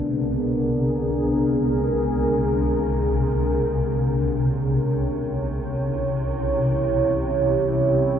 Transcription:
Already playing: C2 C3 B3 D4 G#4 A#4
4.01 C#5
4.57 E4
5.21 G4
7.32 B4

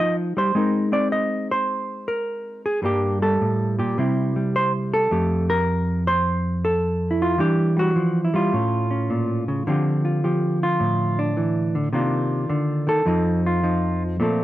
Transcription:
Already playing: D#4 G4
0.00 F3 D#5
0.37 G3 C5
0.55 G#3 C4 D#4 A#4
0.92 C4 D5
1.12 D#5
1.51 C5
2.08 A#4
2.66 G#4
2.82 G2 G3 A#3 D4 G4
3.22 G3 A4
3.41 A2
3.79 A#2 G4
3.98 C3 G3 C4 E4
4.36 G3
4.56 C5
4.94 A4
5.11 F2 A3 G4
5.50 A#4
6.07 C5
6.65 A4
7.11 E4
7.22 F4
7.38 E3 G3 D4 G4
7.77 G3 F#4
7.96 F3
8.24 E4
8.34 G3 F4
8.53 A2 C#4
8.91 C#4
9.10 A#2
9.48 C#3
9.67 D3 F3 C4 F4 G4
10.05 F4
10.24 F3 G4
10.63 F4
10.80 A2
11.19 D4
11.37 E3
11.75 D3
11.93 C3 D#3 A#3 D4 F4
12.50 D3
12.87 D#3 A4
13.06 F2 F3 C4 D#4
13.46 F4
13.63 F3 D#4
14.20 A#2 F3 A3 C4 A4

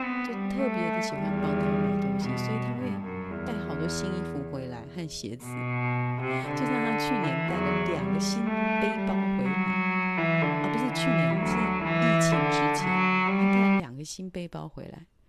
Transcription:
0.05 B3
0.31 G3
0.58 A3
1.14 E2 G3
2.23 B2
2.78 G2
3.05 F#2
3.31 E2
5.43 B2
6.21 C3
6.46 D3
7.23 E3
7.48 E2 F#3
7.97 G3
8.47 A3
8.96 G3
9.45 F#3
10.18 E3
10.42 D3
10.90 E3
11.31 G3
11.37 D2 F#3
11.84 E3
12.32 D3
12.80 F#3
13.28 G3

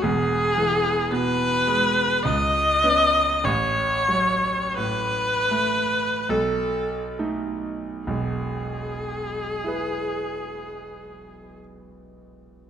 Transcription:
0.02 E1 E2 G#4
0.58 E3
1.12 B2 B4
1.67 G#3
2.23 C#2 D#5
2.84 B3 C#4
3.44 A1 C#5
4.08 F#3
4.77 A2 B4
5.51 A3
6.29 B1 A4
7.19 A3 D#4
8.05 E1 B1 G#4
9.64 E4 G#4 B4

